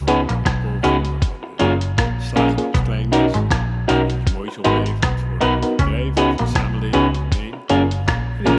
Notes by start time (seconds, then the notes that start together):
Already playing: C#2
0.07 B3 C#4 D#4 F#4 G#4 B4, closed hi-hat
0.29 A#1 A#3, closed hi-hat
0.45 B1 B3, kick, cross-stick, closed hi-hat
0.83 C#2 B3 C#4 D#4 F#4 G#4 B4, closed hi-hat
1.05 closed hi-hat
1.22 kick, closed hi-hat
1.43 muted clean electric guitar stroke
1.59 F#1 F#3 A#3 C#4 F4 G#4 A#4, closed hi-hat
1.81 closed hi-hat
1.98 A#1 A#3, kick, cross-stick, closed hi-hat
2.36 A#1 A#3 C#4 F4 G#4 A#4, closed hi-hat
2.57 A#3 C#4 F4 G#4, closed hi-hat
2.74 B1 B3, kick, closed hi-hat
3.12 C#4 D#4 F#4 A#4, closed hi-hat
3.34 G#1 G#3, closed hi-hat
3.51 A#1 A#3, kick, cross-stick, closed hi-hat
3.88 B1 B3 C#4 D#4 F#4 A#4, closed hi-hat
4.10 closed hi-hat
4.27 kick, closed hi-hat
4.48 muted clean electric guitar stroke
4.64 G#1 G#3 B3 D#4 F#4 A#4 B4, closed hi-hat
4.86 closed hi-hat
5.03 B1 B3, kick, cross-stick, closed hi-hat
5.41 B1 B3 D#4 F#4 A#4 B4, closed hi-hat
5.62 B3 D#4 F#4 A#4, closed hi-hat
5.79 C#2 C#4, kick, closed hi-hat
6.17 B3 C#4 D#4 F#4 G#4 B4, closed hi-hat
6.38 A#1 A#3, closed hi-hat
6.55 B1 B3, kick, cross-stick, closed hi-hat
6.93 C#2 B3 C#4 D#4 F#4 G#4 B4, closed hi-hat
7.14 closed hi-hat
7.32 kick, closed hi-hat
7.53 muted clean electric guitar stroke
7.69 F#1 F#3 A#3 C#4 F4 G#4 A#4, closed hi-hat
7.91 closed hi-hat
8.08 A#1 A#3, kick, cross-stick, closed hi-hat
8.45 A#1 A#3 C#4 F4 G#4 A#4, closed hi-hat